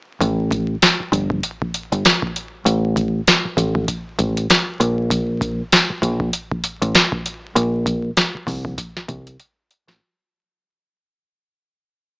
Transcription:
0.21 0.75 A1 loud
0.21 kick loud
0.21 closed hi-hat medium
0.51 kick loud
0.51 closed hi-hat medium
0.82 snare loud
0.82 closed hi-hat loud
1.00 muted fingered electric bass stroke soft
1.12 1.39 G1 medium
1.12 kick medium
1.12 closed hi-hat medium
1.30 kick medium
1.43 closed hi-hat loud
1.62 kick medium
1.74 closed hi-hat medium
1.92 2.03 G1 medium
1.92 closed hi-hat medium
2.05 snare loud
2.05 closed hi-hat medium
2.22 kick loud
2.36 closed hi-hat medium
2.66 3.20 A1 loud
2.66 closed hi-hat loud
2.96 kick loud
2.96 closed hi-hat medium
3.28 snare loud
3.28 closed hi-hat medium
3.45 muted fingered electric bass stroke soft
3.57 3.84 A1 medium
3.57 kick medium
3.57 closed hi-hat medium
3.75 kick medium
3.88 kick loud
3.88 closed hi-hat loud
4.19 4.46 A1 medium
4.19 kick loud
4.19 closed hi-hat medium
4.37 closed hi-hat medium
4.50 snare loud
4.50 closed hi-hat medium
4.80 5.61 A#1 loud
4.80 closed hi-hat medium
5.10 kick loud
5.10 closed hi-hat medium
5.41 kick loud
5.41 closed hi-hat medium
5.72 snare loud
5.72 closed hi-hat loud
5.90 muted fingered electric bass stroke soft
6.02 6.29 A#1 loud
6.02 kick medium
6.02 closed hi-hat medium
6.20 kick medium
6.33 closed hi-hat loud
6.52 kick medium
6.64 closed hi-hat medium
6.82 6.93 A1 loud
6.82 closed hi-hat medium
6.95 snare loud
6.95 closed hi-hat medium
7.12 kick loud
7.26 closed hi-hat medium
7.55 8.10 A#1 loud
7.55 closed hi-hat medium
7.86 kick loud
7.86 closed hi-hat medium
8.17 snare loud
8.17 closed hi-hat loud
8.35 muted fingered electric bass stroke soft
8.47 8.74 C2 medium
8.47 kick medium
8.47 open hi-hat medium
8.65 kick medium
8.78 kick loud
8.78 closed hi-hat loud
8.97 snare soft
9.08 9.35 C2 medium
9.08 kick loud
9.08 closed hi-hat medium
9.27 closed hi-hat medium
9.39 closed hi-hat medium
9.71 closed hi-hat medium
9.88 9.99 A1 medium
9.88 snare loud

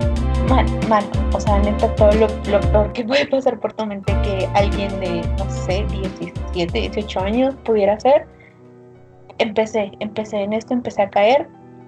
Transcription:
0.00 0.16 A#1 medium
0.00 0.13 A#3 loud
0.00 0.13 D4 medium
0.00 0.14 F4 medium
0.00 0.14 A4 medium
0.00 0.14 D5 loud
0.00 kick medium
0.00 closed hi-hat medium
0.15 0.46 C2 loud
0.15 1.06 A#3 loud
0.15 1.06 C4 medium
0.15 1.07 E4 loud
0.15 1.07 G4 medium
0.15 1.07 C5 loud
0.15 closed hi-hat loud
0.34 closed hi-hat medium
0.48 0.78 C2 medium
0.48 kick loud
0.48 closed hi-hat medium
0.67 closed hi-hat medium
0.82 snare loud
0.82 snare medium
0.82 closed hi-hat loud
1.00 closed hi-hat medium
1.13 1.93 D2 loud
1.13 1.44 A3 medium
1.13 1.44 C4 medium
1.13 1.45 D4 medium
1.13 1.45 F4 medium
1.13 1.45 C5 medium
1.13 kick medium
1.13 closed hi-hat medium
1.32 closed hi-hat medium
1.46 1.93 A3 loud
1.46 1.93 C4 medium
1.46 1.93 D4 medium
1.46 1.94 F4 medium
1.46 1.94 C5 loud
1.46 kick loud
1.46 closed hi-hat medium
1.64 closed hi-hat soft
1.79 closed hi-hat medium
1.96 2.59 D2 medium
1.96 2.41 A3 loud
1.96 2.41 C4 medium
1.96 2.41 D4 medium
1.96 2.42 F4 medium
1.96 2.42 C5 loud
1.96 kick loud
1.96 closed hi-hat medium
2.11 snare loud
2.11 snare medium
2.11 closed hi-hat loud
2.29 closed hi-hat medium
2.43 2.74 A3 medium
2.43 2.75 C4 medium
2.43 2.75 D4 medium
2.43 2.75 F4 medium
2.43 2.76 C5 loud
2.43 snare soft
2.43 closed hi-hat medium
2.62 2.77 C2 medium
2.62 kick loud
2.62 closed hi-hat medium
4.07 4.54 A#1 loud
4.07 4.53 A#3 medium
4.07 4.54 D4 medium
4.07 4.54 F4 medium
4.07 4.54 A4 medium
4.07 4.55 D5 loud
4.07 kick loud
4.07 closed hi-hat medium
4.25 closed hi-hat soft
4.40 closed hi-hat medium
4.57 5.20 A1 medium
4.57 5.01 A#3 medium
4.57 5.02 D4 medium
4.57 5.02 F4 medium
4.57 5.02 A4 medium
4.57 5.03 D5 loud
4.57 kick medium
4.57 closed hi-hat medium
4.72 snare loud
4.72 snare medium
4.72 closed hi-hat loud
4.89 snare soft
4.89 closed hi-hat medium
5.04 5.35 A#3 medium
5.04 5.35 D4 medium
5.04 5.36 F4 medium
5.04 5.36 A4 medium
5.04 5.36 D5 loud
5.04 closed hi-hat medium
5.23 5.38 A#1 medium
5.23 kick loud
5.23 closed hi-hat medium
5.37 5.68 C2 loud
5.37 6.28 A#3 loud
5.37 6.28 C4 medium
5.37 6.29 E4 medium
5.37 6.29 G4 medium
5.37 6.29 C5 loud
5.37 closed hi-hat loud
5.56 closed hi-hat medium
5.70 6.00 C2 medium
5.70 kick loud
5.70 closed hi-hat medium
5.89 closed hi-hat medium
6.04 snare loud
6.04 snare medium
6.04 closed hi-hat medium
6.22 closed hi-hat medium
6.35 7.15 D2 loud
6.35 6.66 A3 medium
6.35 6.66 C4 medium
6.35 6.66 D4 medium
6.35 6.67 F4 medium
6.35 6.67 C5 medium
6.35 kick medium
6.35 closed hi-hat medium
6.53 closed hi-hat medium
6.68 7.14 A3 medium
6.68 7.15 C4 medium
6.68 7.15 D4 medium
6.68 7.15 F4 medium
6.68 7.16 C5 loud
6.68 kick loud
6.68 closed hi-hat medium
6.85 closed hi-hat soft
7.01 closed hi-hat medium
7.18 7.81 D2 medium
7.18 7.62 A3 loud
7.18 7.62 C4 medium
7.18 7.63 D4 medium
7.18 7.63 F4 medium
7.18 7.63 C5 loud
7.18 kick medium
7.18 closed hi-hat medium
7.33 snare loud
7.33 snare medium
7.33 closed hi-hat medium
7.50 closed hi-hat medium
7.65 7.96 A3 loud
7.65 7.96 C4 medium
7.65 7.96 D4 medium
7.65 7.97 F4 medium
7.65 7.97 C5 loud
7.65 snare soft
7.65 closed hi-hat medium
7.84 7.98 C2 medium
7.84 kick medium
7.84 closed hi-hat medium
7.97 8.29 A1 loud
7.97 8.89 A3 medium
7.97 8.89 C#4 medium
7.97 8.89 E4 medium
7.97 8.90 G4 medium
7.97 8.90 C#5 loud
7.97 closed hi-hat loud
8.17 kick loud
8.17 closed hi-hat medium
8.31 8.62 A1 medium
8.31 closed hi-hat medium
8.50 closed hi-hat medium
8.65 snare loud
8.65 closed hi-hat medium
8.83 closed hi-hat medium
8.95 9.13 A1 medium
8.95 9.26 A3 medium
8.95 9.27 C#4 medium
8.95 9.27 E4 medium
8.95 9.27 G4 medium
8.95 9.28 C#5 medium
8.95 closed hi-hat medium
9.14 closed hi-hat medium

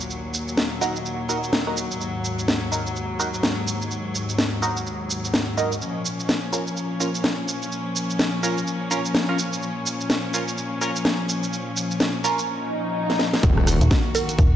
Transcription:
0.00 5.78 D#2 medium
0.00 1.97 A#2 medium
0.00 5.78 F#3 medium
0.00 shaker soft
0.10 shaker soft
0.34 shaker medium
0.48 shaker soft
0.57 snare loud
0.57 shaker soft
0.81 0.96 D#4 medium
0.81 0.96 F#4 medium
0.81 0.96 A#4 medium
0.81 shaker medium
0.96 shaker soft
1.06 shaker soft
1.29 1.38 D#4 medium
1.29 1.38 F#4 medium
1.29 1.38 A#4 medium
1.29 shaker medium
1.44 shaker soft
1.53 snare loud
1.53 shaker soft
1.67 1.77 D#4 medium
1.67 1.77 F#4 medium
1.67 1.77 A#4 medium
1.77 shaker medium
1.91 shaker soft
2.01 5.78 G#2 medium
2.01 shaker soft
2.25 shaker medium
2.39 shaker soft
2.48 snare loud
2.48 shaker soft
2.72 2.81 D#4 medium
2.72 2.81 F#4 medium
2.72 2.81 A#4 medium
2.72 shaker medium
2.87 shaker soft
2.96 shaker soft
3.19 3.29 D#4 medium
3.19 3.29 F#4 medium
3.19 3.29 A#4 medium
3.19 shaker medium
3.34 shaker soft
3.43 snare loud
3.43 shaker soft
3.68 shaker medium
3.82 shaker soft
3.91 shaker soft
4.15 shaker medium
4.29 shaker soft
4.38 snare loud
4.38 shaker soft
4.62 4.77 D#4 medium
4.62 4.77 F#4 medium
4.62 4.77 A#4 medium
4.62 shaker medium
4.77 shaker soft
4.87 shaker soft
5.10 shaker medium
5.25 shaker soft
5.34 snare loud
5.34 shaker soft
5.57 5.72 D#4 medium
5.57 5.72 F#4 medium
5.57 5.72 A#4 loud
5.57 shaker medium
5.72 shaker soft
5.81 13.39 A#2 medium
5.81 13.39 F3 medium
5.81 13.39 C#4 medium
5.81 shaker soft
6.05 shaker medium
6.20 shaker soft
6.29 snare loud
6.29 shaker soft
6.53 6.62 C#4 medium
6.53 6.62 F4 medium
6.53 6.62 A#4 medium
6.53 shaker medium
6.67 shaker soft
6.77 shaker soft
7.00 7.10 C#4 medium
7.00 7.10 F4 medium
7.00 7.10 A#4 medium
7.00 shaker medium
7.15 shaker soft
7.24 snare loud
7.24 shaker soft
7.48 shaker medium
7.63 shaker soft
7.72 shaker soft
7.96 shaker medium
8.10 shaker soft
8.19 snare loud
8.19 shaker soft
8.43 8.58 C#4 medium
8.43 8.58 F4 medium
8.43 8.58 A#4 loud
8.43 shaker medium
8.58 shaker soft
8.67 shaker soft
8.91 9.00 C#4 medium
8.91 9.00 F4 medium
8.91 9.00 A#4 medium
8.91 shaker medium
9.05 shaker soft
9.15 snare loud
9.15 shaker soft
9.29 9.39 C#4 medium
9.29 9.39 F4 medium
9.29 9.39 A#4 medium
9.39 shaker medium
9.53 shaker soft
9.63 shaker soft
9.86 shaker medium
10.01 shaker soft
10.10 snare loud
10.10 shaker soft
10.34 10.43 C#4 medium
10.34 10.43 F4 medium
10.34 10.43 A#4 medium
10.34 shaker medium
10.48 shaker soft
10.58 shaker soft
10.81 10.91 C#4 medium
10.81 10.91 F4 medium
10.81 10.91 A#4 medium
10.81 shaker medium
10.96 shaker soft
11.05 snare loud
11.05 shaker soft
11.29 shaker medium
11.43 shaker soft
11.53 shaker soft
11.77 shaker medium
11.91 shaker soft
12.00 snare loud
12.00 shaker soft
12.24 12.39 C#4 medium
12.24 12.39 F4 medium
12.24 12.39 A#4 medium
12.24 shaker medium
12.39 shaker soft
12.48 swell medium
13.10 snare soft
13.19 snare medium
13.34 snare medium
13.43 13.79 D#1 loud
13.43 14.56 D#3 medium
13.43 14.56 A#3 medium
13.43 14.56 F#4 medium
13.43 kick loud
13.43 closed hi-hat medium
13.43 impact medium
13.43 shaker soft
13.57 cross-stick medium
13.67 cross-stick medium
13.67 open hi-hat loud
13.67 shaker medium
13.81 13.89 D#1 medium
13.81 closed hi-hat medium
13.81 shaker soft
13.91 kick loud
13.91 snare loud
13.91 closed hi-hat medium
13.91 shaker soft
14.15 14.56 A#4 medium
14.15 open hi-hat loud
14.15 shaker medium
14.29 closed hi-hat medium
14.29 shaker soft
14.39 14.56 D#1 loud
14.39 kick loud
14.39 closed hi-hat medium
14.39 shaker soft

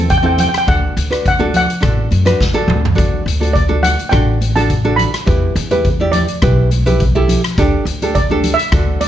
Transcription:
0.00 0.45 E2 loud
0.00 0.12 C4 medium
0.00 0.12 E4 medium
0.00 0.12 A4 medium
0.00 0.10 A5 loud
0.10 0.16 G5 loud
0.10 kick medium
0.10 closed hi-hat medium
0.18 0.25 G5 medium
0.23 0.50 C4 medium
0.23 0.50 E4 medium
0.23 0.50 A4 medium
0.23 0.31 G5 medium
0.32 0.39 G5 medium
0.38 0.47 G5 medium
0.38 closed hi-hat medium
0.38 low conga medium
0.49 0.56 G5 medium
0.54 0.64 G5 medium
0.54 cross-stick loud
0.54 closed hi-hat medium
0.67 0.91 D2 medium
0.67 0.93 D4 medium
0.67 0.93 F#4 medium
0.67 0.93 A4 medium
0.67 1.27 F#5 loud
0.67 kick loud
0.67 closed hi-hat medium
0.97 1.65 D2 loud
0.97 closed hi-hat medium
1.10 1.27 D4 medium
1.10 1.27 F#4 medium
1.10 1.27 B4 medium
1.10 cross-stick medium
1.10 closed hi-hat medium
1.26 1.40 F#5 medium
1.26 kick medium
1.26 closed hi-hat medium
1.39 1.65 D4 medium
1.39 1.66 F#4 medium
1.39 1.66 A4 medium
1.39 high conga medium
1.54 2.66 F#5 loud
1.54 closed hi-hat medium
1.54 low conga medium
1.70 closed hi-hat medium
1.80 2.06 A1 loud
1.80 2.08 D4 medium
1.80 2.08 F#4 medium
1.80 2.08 A4 medium
1.80 kick loud
1.80 cross-stick medium
1.80 closed hi-hat medium
2.11 2.37 F#2 medium
2.11 closed hi-hat medium
2.11 high conga medium
2.25 2.42 D4 medium
2.25 2.43 F#4 medium
2.25 2.43 B4 loud
2.25 cross-stick medium
2.25 closed hi-hat medium
2.25 low conga medium
2.40 2.66 E2 medium
2.40 kick loud
2.40 snare medium
2.54 2.80 D4 medium
2.54 2.80 F#4 medium
2.54 2.80 A4 loud
2.68 2.94 D2 loud
2.68 mid tom loud
2.68 high conga medium
2.68 low conga medium
2.85 floor tom loud
2.95 3.21 D2 medium
2.95 3.23 D4 medium
2.95 3.23 F#4 medium
2.95 3.23 A4 medium
2.95 kick loud
2.95 closed hi-hat medium
3.26 3.95 D2 loud
3.26 closed hi-hat medium
3.40 3.57 D4 medium
3.40 3.57 F#4 medium
3.40 3.58 A4 medium
3.40 closed hi-hat medium
3.40 high conga medium
3.53 3.81 D5 medium
3.53 kick medium
3.53 closed hi-hat medium
3.69 3.95 D4 medium
3.69 3.95 F#4 medium
3.69 3.95 A4 medium
3.69 high conga medium
3.83 3.96 F#5 loud
3.83 closed hi-hat loud
3.83 low conga medium
3.99 closed hi-hat medium
4.09 5.05 A1 loud
4.09 4.38 D4 medium
4.09 4.38 F#4 medium
4.09 4.38 A4 medium
4.09 4.57 G5 loud
4.09 kick loud
4.09 cross-stick medium
4.09 closed hi-hat medium
4.41 closed hi-hat loud
4.41 high conga medium
4.56 4.73 D4 medium
4.56 4.73 F#4 medium
4.56 4.73 A4 loud
4.56 5.00 A5 loud
4.56 closed hi-hat medium
4.56 low conga medium
4.70 kick medium
4.70 closed hi-hat medium
4.84 5.11 D4 medium
4.84 5.11 F#4 medium
4.84 5.11 A4 loud
4.96 6.08 B5 loud
4.96 closed hi-hat loud
4.96 low conga medium
5.14 cross-stick loud
5.14 closed hi-hat medium
5.26 5.51 E2 loud
5.26 5.53 E4 medium
5.26 5.53 G4 medium
5.26 5.53 B4 medium
5.26 kick loud
5.26 closed hi-hat medium
5.55 6.25 E2 loud
5.55 closed hi-hat loud
5.71 5.88 E4 medium
5.71 5.88 G4 medium
5.71 5.88 B4 loud
5.71 closed hi-hat medium
5.71 high conga medium
5.85 kick medium
5.85 closed hi-hat medium
6.00 6.26 E4 medium
6.00 6.26 G4 medium
6.00 6.26 D5 medium
6.00 high conga medium
6.12 7.24 D5 medium
6.12 closed hi-hat medium
6.12 low conga medium
6.28 closed hi-hat medium
6.42 7.34 B1 loud
6.42 6.68 E4 medium
6.42 6.69 G4 medium
6.42 6.69 B4 medium
6.42 kick loud
6.42 cross-stick medium
6.42 closed hi-hat medium
6.71 closed hi-hat medium
6.71 high conga medium
6.86 7.03 E4 medium
6.86 7.03 G4 medium
6.86 7.03 B4 loud
6.86 closed hi-hat medium
6.86 low conga medium
7.00 kick medium
7.00 closed hi-hat medium
7.15 7.41 E4 loud
7.15 7.41 G4 medium
7.15 7.41 A4 loud
7.28 closed hi-hat medium
7.28 low conga medium
7.44 cross-stick loud
7.44 closed hi-hat medium
7.58 7.81 D2 medium
7.58 7.84 D4 medium
7.58 7.84 G4 medium
7.58 7.84 A4 loud
7.58 kick loud
7.58 closed hi-hat medium
7.85 8.54 D2 medium
7.85 closed hi-hat loud
8.02 8.18 D4 medium
8.02 8.18 G4 medium
8.02 8.19 A4 medium
8.02 closed hi-hat medium
8.02 high conga medium
8.15 8.41 D5 medium
8.15 kick medium
8.15 closed hi-hat medium
8.30 8.56 D4 medium
8.30 8.56 G4 medium
8.30 8.56 A4 medium
8.30 high conga medium
8.44 closed hi-hat medium
8.44 low conga medium
8.54 9.03 E5 loud
8.59 closed hi-hat medium
8.72 9.07 D2 loud
8.72 8.98 D4 medium
8.72 8.98 F#4 medium
8.72 8.99 A4 medium
8.72 kick loud
8.72 cross-stick loud
8.72 closed hi-hat medium
9.01 9.06 D5 medium
9.01 closed hi-hat loud
9.01 high conga medium

